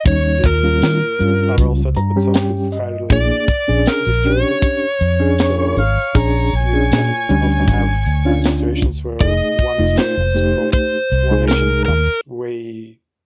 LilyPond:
<<
  \new Staff \with { instrumentName = "Harmonica" } { \time 4/4 \key ees \major \tempo 4 = 79 r1 | r2. cis''8 f''8 | bes''8 aes''2. r8 | r1 | }
  \new Staff \with { instrumentName = "Electric slide guitar" } { \time 4/4 \key ees \major des''8 bes'4. r2 | d''4 bes'8 cis''2~ cis''8~ | cis''2. r4 | ees''4 c''4 c''4 bes'8 bes'8 | }
  \new Staff \with { instrumentName = "Reed electric piano" } { \time 4/4 \key ees \major << { r2 r8 bes''8 g''8 ees''8 | r1 | r1 | r1 | } \\ { <g des' ees'>8 r16 <g des' f'>8 r16 <g des' f'>8. r8 <g des' g'>8. r8 | <bes d' aes'>8 r16 <cis' d' aes'>8 r16 <cis' d' g'>8. r8 <cis' d' aes'>8. r8 | <cis' d' aes'>8 r16 <cis' d' aes'>8 r16 <g cis' d'>8. r8 <cis' d' f'>8. r8 | <a ees' gis'>8 r16 <a ees' f'>8 r16 <a ees' g'>8. r8 <gis ees' gis'>8. r8 | } >> }
  \new Staff \with { instrumentName = "Fingered electric bass" } { \clef bass \time 4/4 \key ees \major ees,8 ees,8 ees16 r16 g,8 des,8 g,4. | bes,,16 r8 bes,,16 r16 bes,,8 r8. f,4 aes,,16 r16 | bes,,8 bes,,8 bes,16 r16 d,8 aes,,8 d,4. | f,,16 r8 f,,16 r16 f,,8 r8. c,4 ees,16 r16 | }
  \new DrumStaff \with { instrumentName = "Drums" } \drummode { \time 4/4 <hh bd>8 <hh bd>8 <hh sn tamb>8 hh8 <hh bd>8 hh8 <hh sn tamb>8 hh8 | <hh bd>8 <hh bd>8 <hh sn tamb>8 hh8 <hh bd>8 hh8 <hh sn tamb>8 hh8 | <hh bd>8 hh8 <hh sn tamb>8 hh8 <hh bd>8 hh8 <hh sn tamb>8 <hh bd>8 | <hh bd>8 <hh bd>8 <hh sn tamb>8 hh8 <hh bd>8 hh8 <hh sn tamb>8 hh8 | }
>>